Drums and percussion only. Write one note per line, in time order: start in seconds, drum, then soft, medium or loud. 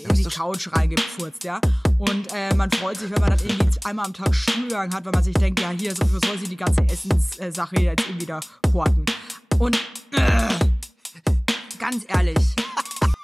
0.10 kick loud
0.10 closed hi-hat medium
0.32 closed hi-hat medium
0.54 closed hi-hat medium
0.76 kick medium
0.76 closed hi-hat medium
0.97 finger snap loud
0.97 snare loud
0.97 closed hi-hat medium
1.20 closed hi-hat medium
1.41 closed hi-hat medium
1.63 kick loud
1.63 closed hi-hat medium
1.85 kick loud
1.85 closed hi-hat medium
2.07 finger snap medium
2.07 snare medium
2.07 closed hi-hat medium
2.29 closed hi-hat medium
2.51 kick medium
2.51 closed hi-hat medium
2.72 finger snap loud
2.72 snare loud
2.72 closed hi-hat medium
2.95 closed hi-hat medium
3.16 kick loud
3.16 closed hi-hat medium
3.27 kick loud
3.38 closed hi-hat medium
3.49 snare medium
3.60 kick loud
3.60 closed hi-hat medium
3.82 closed hi-hat medium
4.04 closed hi-hat medium
4.26 kick medium
4.26 closed hi-hat medium
4.48 finger snap medium
4.48 snare loud
4.48 closed hi-hat medium
4.70 closed hi-hat medium
4.92 closed hi-hat medium
5.14 kick loud
5.14 closed hi-hat medium
5.35 kick loud
5.35 closed hi-hat medium
5.57 finger snap medium
5.57 snare medium
5.57 closed hi-hat medium
5.79 closed hi-hat soft
5.85 closed hi-hat medium
5.90 closed hi-hat medium
5.96 closed hi-hat medium
6.01 kick medium
6.01 open hi-hat medium
6.23 finger snap loud
6.23 snare loud
6.23 closed hi-hat medium
6.45 closed hi-hat medium
6.67 kick medium
6.67 closed hi-hat medium
6.78 kick loud
6.89 open hi-hat medium
7.11 kick loud
7.11 closed hi-hat medium
7.32 closed hi-hat medium
7.55 closed hi-hat medium
7.76 kick medium
7.76 closed hi-hat medium
7.98 finger snap loud
7.98 snare loud
7.98 closed hi-hat medium
8.20 closed hi-hat medium
8.42 closed hi-hat medium
8.64 kick loud
8.64 closed hi-hat medium
8.86 kick loud
8.86 closed hi-hat medium
9.07 finger snap medium
9.07 snare medium
9.07 closed hi-hat medium
9.30 closed hi-hat medium
9.51 kick medium
9.51 closed hi-hat medium
9.73 finger snap medium
9.73 snare loud
9.73 closed hi-hat medium
9.95 closed hi-hat medium
10.17 kick medium
10.17 closed hi-hat medium
10.28 kick loud
10.39 closed hi-hat medium
10.50 snare medium
10.61 kick loud
10.61 closed hi-hat medium
10.83 closed hi-hat medium
11.05 closed hi-hat medium
11.27 kick medium
11.27 closed hi-hat medium
11.48 finger snap medium
11.48 snare loud
11.48 closed hi-hat medium
11.71 closed hi-hat medium
11.92 closed hi-hat medium
12.14 kick loud
12.14 closed hi-hat medium
12.36 kick loud
12.36 closed hi-hat medium
12.58 finger snap medium
12.58 snare medium
12.58 closed hi-hat medium
12.80 closed hi-hat soft
12.85 closed hi-hat medium
12.91 closed hi-hat medium
12.96 closed hi-hat medium
13.02 kick medium
13.02 open hi-hat medium